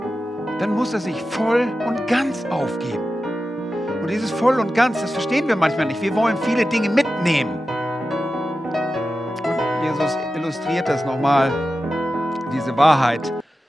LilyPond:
<<
  \new Staff \with { instrumentName = "Grand piano" } { \time 3/4 \key gis \minor \tempo 4 = 94 \tuplet 3/2 { <b gis'>4 <dis' b'>8~ <dis' b'>4 <e' cis''>8 } <dis' b'>8. <fis' dis''>16 | <eis' d''>8. <dis' bis'>16 <d' ais'>8 <bis gis'>8 <d' ais'>8. <bis gis'>16 | \tuplet 3/2 { <cis' ais'>4 <g' cis''>8~ <g' cis''>4 <g' dis''>8 } <g' cis''>8. <gis' e''>16 | <gis' dis''>8. <e' cis''>16 <dis' b'>8 <cis' ais'>8 <dis' b'>8. r16 |
\key b \major \tuplet 3/2 { <dis' b'>4 <e' cis''>8~ <e' cis''>4 <fis' dis''>8 } <e' cis''>8. <gis' e''>16 | \tuplet 3/2 { <dis' b'>4 <fis' dis''>8~ <fis' dis''>4 <ais' fis''>8 } <gis' e''>8. <b gis'>16 | \tuplet 3/2 { <cis' ais'>4 <e' b'>8~ <e' b'>4 <e' cis''>8 <e' b'>4 <b gis'>8 } | }
  \new Staff \with { instrumentName = "Grand piano" } { \clef bass \time 3/4 \key gis \minor gis,8 <dis gis b>8 <dis gis b>8 <dis gis b>8 <dis gis b>8 <dis gis b>8 | gis,8 <eis ais>8 <eis ais>8 <eis ais>8 <eis ais>8 <eis ais>8 | g,8 <dis ais>8 <dis ais>8 <dis ais>8 <dis ais>8 <dis ais>8 | gis,8 <dis gis b>8 <dis gis b>8 <dis gis b>8 <dis gis b>8 <dis gis b>8 |
\key b \major b,8 <dis fis b>8 <dis fis b>8 <dis fis b>8 ais,8 <fis e'>8 | b,8 <fis dis'>8 <fis dis'>8 <fis dis'>8 b,8 <e gis cis'>8 | e,8 <e gis b>8 <e gis b>8 <e gis b>8 <e gis b>8 <e gis b>8 | }
>>